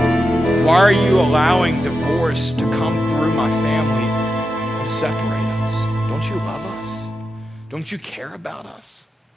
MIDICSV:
0, 0, Header, 1, 13, 480
1, 0, Start_track
1, 0, Key_signature, 0, "minor"
1, 0, Tempo, 904977
1, 228, Tempo, 1008403
1, 708, Tempo, 1138520
1, 1188, Time_signature, 4, 2, 24, 8
1, 1188, Tempo, 1067616
1, 2148, Tempo, 1090909
1, 3906, End_track
2, 0, Start_track
2, 0, Title_t, "Flute"
2, 0, Program_c, 0, 73
2, 234, Note_on_c, 0, 83, 48
2, 285, Note_off_c, 0, 83, 0
2, 464, Note_on_c, 0, 83, 49
2, 519, Note_off_c, 0, 83, 0
2, 709, Note_on_c, 0, 83, 42
2, 763, Note_off_c, 0, 83, 0
2, 954, Note_on_c, 0, 83, 46
2, 1007, Note_off_c, 0, 83, 0
2, 1192, Note_on_c, 0, 84, 47
2, 3123, Note_off_c, 0, 84, 0
2, 3906, End_track
3, 0, Start_track
3, 0, Title_t, "Oboe"
3, 0, Program_c, 1, 68
3, 0, Note_on_c, 1, 74, 55
3, 79, Note_off_c, 1, 74, 0
3, 230, Note_on_c, 1, 74, 50
3, 306, Note_off_c, 1, 74, 0
3, 457, Note_on_c, 1, 74, 51
3, 533, Note_off_c, 1, 74, 0
3, 711, Note_on_c, 1, 74, 46
3, 778, Note_off_c, 1, 74, 0
3, 947, Note_on_c, 1, 74, 42
3, 1014, Note_off_c, 1, 74, 0
3, 1188, Note_on_c, 1, 76, 46
3, 3119, Note_off_c, 1, 76, 0
3, 3906, End_track
4, 0, Start_track
4, 0, Title_t, "Clarinet"
4, 0, Program_c, 2, 71
4, 0, Note_on_c, 2, 69, 71
4, 235, Note_on_c, 2, 68, 67
4, 242, Note_off_c, 2, 69, 0
4, 706, Note_off_c, 2, 68, 0
4, 708, Note_on_c, 2, 68, 53
4, 944, Note_off_c, 2, 68, 0
4, 1188, Note_on_c, 2, 69, 53
4, 3120, Note_off_c, 2, 69, 0
4, 3906, End_track
5, 0, Start_track
5, 0, Title_t, "Violin section"
5, 0, Program_c, 3, 48
5, 0, Note_on_c, 3, 69, 67
5, 226, Note_off_c, 3, 69, 0
5, 230, Note_on_c, 3, 68, 60
5, 709, Note_off_c, 3, 68, 0
5, 713, Note_on_c, 3, 62, 61
5, 1191, Note_off_c, 3, 62, 0
5, 1195, Note_on_c, 3, 81, 50
5, 3126, Note_off_c, 3, 81, 0
5, 3906, End_track
6, 0, Start_track
6, 0, Title_t, "Grand piano"
6, 0, Program_c, 4, 0
6, 0, Control_c, 4, 64, 127
6, 0, Note_on_c, 4, 40, 78
6, 0, Note_on_c, 4, 59, 47
6, 0, Note_on_c, 4, 62, 55
6, 0, Note_on_c, 4, 64, 51
6, 0, Note_on_c, 4, 65, 59
6, 0, Note_on_c, 4, 69, 57
6, 0, Note_on_c, 4, 71, 65
6, 0, Note_on_c, 4, 74, 81
6, 0, Note_on_c, 4, 76, 72
6, 0, Note_on_c, 4, 77, 75
6, 134, Note_off_c, 4, 62, 0
6, 208, Note_off_c, 4, 40, 0
6, 211, Note_off_c, 4, 77, 0
6, 214, Note_off_c, 4, 65, 0
6, 226, Note_off_c, 4, 76, 0
6, 226, Note_on_c, 4, 76, 61
6, 229, Note_off_c, 4, 69, 0
6, 232, Note_on_c, 4, 40, 56
6, 233, Note_off_c, 4, 64, 0
6, 233, Note_on_c, 4, 64, 50
6, 234, Note_off_c, 4, 71, 0
6, 234, Note_on_c, 4, 71, 50
6, 239, Control_c, 4, 64, 0
6, 241, Note_off_c, 4, 74, 0
6, 242, Note_off_c, 4, 59, 0
6, 343, Control_c, 4, 64, 127
6, 461, Note_on_c, 4, 59, 53
6, 688, Note_off_c, 4, 76, 0
6, 691, Note_off_c, 4, 64, 0
6, 692, Note_off_c, 4, 71, 0
6, 703, Note_off_c, 4, 59, 0
6, 705, Note_on_c, 4, 71, 48
6, 708, Note_on_c, 4, 62, 46
6, 709, Note_on_c, 4, 68, 43
6, 710, Note_on_c, 4, 59, 43
6, 945, Note_off_c, 4, 68, 0
6, 951, Note_on_c, 4, 68, 44
6, 1095, Note_off_c, 4, 62, 0
6, 1170, Note_off_c, 4, 71, 0
6, 1172, Note_off_c, 4, 59, 0
6, 1173, Note_off_c, 4, 40, 0
6, 1188, Note_on_c, 4, 45, 47
6, 1190, Note_off_c, 4, 68, 0
6, 1190, Note_on_c, 4, 69, 52
6, 1192, Note_on_c, 4, 64, 41
6, 1195, Note_on_c, 4, 60, 40
6, 1199, Control_c, 4, 64, 0
6, 1220, Note_on_c, 4, 57, 44
6, 1245, Note_off_c, 4, 60, 0
6, 1252, Note_on_c, 4, 60, 42
6, 1278, Note_off_c, 4, 64, 0
6, 1284, Note_on_c, 4, 64, 43
6, 1294, Control_c, 4, 64, 127
6, 1306, Note_off_c, 4, 69, 0
6, 1313, Note_on_c, 4, 69, 46
6, 1345, Note_on_c, 4, 76, 42
6, 3120, Note_off_c, 4, 45, 0
6, 3150, Note_off_c, 4, 57, 0
6, 3182, Note_off_c, 4, 60, 0
6, 3214, Note_off_c, 4, 64, 0
6, 3242, Note_off_c, 4, 69, 0
6, 3273, Note_off_c, 4, 76, 0
6, 3906, End_track
7, 0, Start_track
7, 0, Title_t, "Violin section"
7, 0, Program_c, 5, 48
7, 0, Note_on_c, 5, 64, 52
7, 210, Note_off_c, 5, 64, 0
7, 228, Note_on_c, 5, 64, 52
7, 698, Note_off_c, 5, 64, 0
7, 704, Note_on_c, 5, 64, 42
7, 1048, Note_off_c, 5, 64, 0
7, 1185, Note_on_c, 5, 64, 45
7, 3116, Note_off_c, 5, 64, 0
7, 3906, End_track
8, 0, Start_track
8, 0, Title_t, "French horn section"
8, 0, Program_c, 6, 60
8, 0, Note_on_c, 6, 65, 72
8, 224, Note_on_c, 6, 64, 58
8, 226, Note_off_c, 6, 65, 0
8, 706, Note_off_c, 6, 64, 0
8, 706, Note_on_c, 6, 59, 56
8, 1116, Note_off_c, 6, 59, 0
8, 1188, Note_on_c, 6, 57, 46
8, 3119, Note_off_c, 6, 57, 0
8, 3906, End_track
9, 0, Start_track
9, 0, Title_t, "Viola section"
9, 0, Program_c, 7, 48
9, 0, Note_on_c, 7, 57, 67
9, 214, Note_off_c, 7, 57, 0
9, 224, Note_on_c, 7, 59, 60
9, 226, Note_on_c, 7, 56, 58
9, 450, Note_off_c, 7, 56, 0
9, 456, Note_on_c, 7, 56, 50
9, 699, Note_off_c, 7, 56, 0
9, 705, Note_on_c, 7, 56, 52
9, 706, Note_off_c, 7, 59, 0
9, 707, Note_on_c, 7, 52, 52
9, 1056, Note_off_c, 7, 52, 0
9, 1056, Note_off_c, 7, 56, 0
9, 1189, Note_on_c, 7, 57, 51
9, 1189, Note_on_c, 7, 60, 49
9, 3120, Note_off_c, 7, 60, 0
9, 3121, Note_off_c, 7, 57, 0
9, 3906, End_track
10, 0, Start_track
10, 0, Title_t, "Bassoon"
10, 0, Program_c, 8, 70
10, 0, Note_on_c, 8, 57, 48
10, 78, Note_off_c, 8, 57, 0
10, 240, Note_on_c, 8, 56, 46
10, 316, Note_off_c, 8, 56, 0
10, 465, Note_on_c, 8, 56, 48
10, 542, Note_off_c, 8, 56, 0
10, 712, Note_on_c, 8, 56, 47
10, 779, Note_off_c, 8, 56, 0
10, 951, Note_on_c, 8, 56, 38
10, 1019, Note_off_c, 8, 56, 0
10, 1192, Note_on_c, 8, 52, 52
10, 3124, Note_off_c, 8, 52, 0
10, 3906, End_track
11, 0, Start_track
11, 0, Title_t, "Timpani"
11, 0, Program_c, 10, 47
11, 1192, Note_on_c, 10, 45, 36
11, 3123, Note_off_c, 10, 45, 0
11, 3906, End_track
12, 0, Start_track
12, 0, Title_t, "Cello section"
12, 0, Program_c, 11, 48
12, 0, Note_on_c, 11, 40, 69
12, 1041, Note_off_c, 11, 40, 0
12, 1184, Note_on_c, 11, 45, 47
12, 3115, Note_off_c, 11, 45, 0
12, 3906, End_track
13, 0, Start_track
13, 0, Title_t, "Double bass section"
13, 0, Program_c, 12, 48
13, 0, Note_on_c, 12, 28, 69
13, 1041, Note_off_c, 12, 28, 0
13, 1188, Note_on_c, 12, 33, 49
13, 3119, Note_off_c, 12, 33, 0
13, 3906, End_track
0, 0, End_of_file